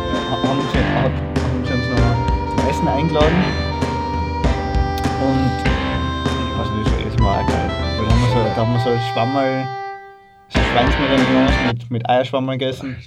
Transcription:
Already playing: C4 F4 A4 C5
0.13 snare
0.44 snare
0.59 snare
0.74 G2 D3 G3 B3, kick, snare, floor tom
0.79 D4 G4
1.06 floor tom
1.36 snare, clap, floor tom
1.67 D5, floor tom
1.97 F5, kick, snare, floor tom
2.14 A#4
2.28 kick, floor tom
2.46 A#4
2.58 snare, clap, floor tom
2.89 floor tom
3.21 G2 D3 G3, kick, snare, floor tom
3.40 D5
3.52 floor tom
3.71 A#4
3.82 snare, clap, floor tom
4.14 floor tom
4.44 C4 E4 G4, kick, snare, floor tom
4.75 kick, floor tom
5.05 snare, clap, floor tom
5.35 floor tom
5.65 C3 G3 C4 E4 G4, kick, snare, floor tom
5.70 C5
5.95 floor tom
6.25 snare, clap, floor tom
6.56 floor tom
6.86 kick, snare, floor tom
7.18 B5, kick, floor tom
7.35 A5
7.48 snare, clap, floor tom
7.53 G5
7.69 E5
7.79 floor tom
7.83 D5
8.00 C5
8.10 kick, crash
8.16 B4
8.31 A4
8.45 G4
8.60 E4
8.75 G4
10.56 C3 G3 C4 E4, kick, snare, crash
10.60 G4
10.87 C3 G3 C4, kick
11.17 C3 G3 C4, snare, clap, crash
11.48 C3 G3 C4 D5, kick, clap
11.64 A#4 D5 F5

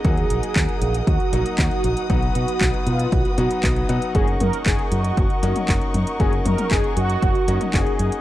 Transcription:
Already playing: A#4 D#5 F#5
0.04 D#2 F#3 A#3 D#4 F#4 G#4 D#6, kick, closed hi-hat
0.17 closed hi-hat
0.30 A#1, closed hi-hat
0.43 closed hi-hat
0.56 D#2, kick, clap, closed hi-hat
0.69 closed hi-hat
0.81 A#1, closed hi-hat
0.94 closed hi-hat
1.07 D#2 F#4, kick, closed hi-hat
1.20 closed hi-hat
1.33 A#1 F#3 A#3 D#4 F#4, closed hi-hat
1.46 closed hi-hat
1.58 D#2 F#4, kick, clap, closed hi-hat
1.71 closed hi-hat
1.84 A#1, closed hi-hat
1.97 closed hi-hat
2.10 B1 F#3 B3 D#4 F#4 B4 D#5, kick, closed hi-hat
2.22 closed hi-hat
2.35 B2, closed hi-hat
2.48 closed hi-hat
2.61 B1, kick, clap, closed hi-hat
2.74 closed hi-hat
2.87 B2 F4, closed hi-hat
2.99 closed hi-hat
3.12 B1 F#4, kick, closed hi-hat
3.25 closed hi-hat
3.38 B2 F#3 B3 D#4 F#4, closed hi-hat
3.51 closed hi-hat
3.63 B1, kick, clap, closed hi-hat
3.76 closed hi-hat
3.89 B2 F#3 B3 D#4 F#4, closed hi-hat
4.02 closed hi-hat
4.15 F#1 A#3 C#4 D#4 F#4 G#4 A#4 C#6, kick, closed hi-hat
4.28 closed hi-hat
4.40 F#2 A#4, closed hi-hat, high tom
4.53 closed hi-hat
4.66 F#1 G#4, kick, clap, closed hi-hat
4.79 closed hi-hat
4.92 F#2 F#4, closed hi-hat
5.04 closed hi-hat
5.17 F#1, kick, closed hi-hat
5.30 closed hi-hat
5.43 F#2 A#3 C#4 D#4 F#4, closed hi-hat
5.56 closed hi-hat, high tom
5.69 F#1, kick, clap, closed hi-hat
5.81 closed hi-hat
5.94 F#2, closed hi-hat, high tom
6.07 closed hi-hat
6.20 F#1 A#3 C#4 D#4 F#4 G#4, kick, closed hi-hat
6.33 closed hi-hat
6.46 F#2 A#4, closed hi-hat, high tom
6.58 closed hi-hat, high tom
6.71 F#1 G#4, kick, clap, closed hi-hat
6.84 closed hi-hat
6.97 F#2 F#4, closed hi-hat
7.10 closed hi-hat
7.22 F#1, kick, closed hi-hat
7.35 closed hi-hat
7.48 F#2 A#3 C#4 D#4 F#4, closed hi-hat
7.61 closed hi-hat, high tom
7.74 F#1 G#4, kick, clap, closed hi-hat
7.87 closed hi-hat
7.99 F#2, closed hi-hat
8.12 closed hi-hat

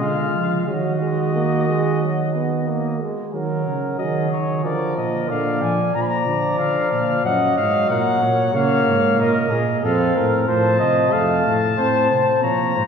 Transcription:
Already playing: G#3
0.02 D3 F4 F5
0.35 F3
0.68 D#3 F#3 F#4 D#5
1.02 G#3
1.36 A#3
1.69 G#3
2.02 F#3
2.35 B3
2.68 A#3
3.01 G#3
3.34 D#3 F#3 A#4
3.67 C#3
3.99 D#3 F#3 G#4 D#5
4.32 D#3 C#5
4.64 D3 F3 A#4 D5
4.97 A#2 D#5
5.30 A#2 D3 D5 F5
5.62 F3 G#5
5.94 A#2 F3 D5 A#5
6.01 B5
6.07 A#5
6.27 D3
6.59 D3 F5
6.91 A#2 F5
7.25 F#2 F#3 D#5 F#5
7.57 G#2 F5
7.90 A#2 A#4 F#5
8.22 A#2 C#5
8.54 C#3 A#3 C#5 F5
8.87 G#2
9.19 A#2 A#4 D#5
9.51 A#2 G#4
9.84 F2 C4 A4 F5
10.16 A2 A#4
10.48 A2 F3 C5 A5
10.79 C3 D#5
11.13 F2 A3 F5 A5
11.46 A2
11.78 A2 C4 C5
12.10 C3 C5
12.43 A#2 F3 C#5 A#5
12.76 G#2 C5

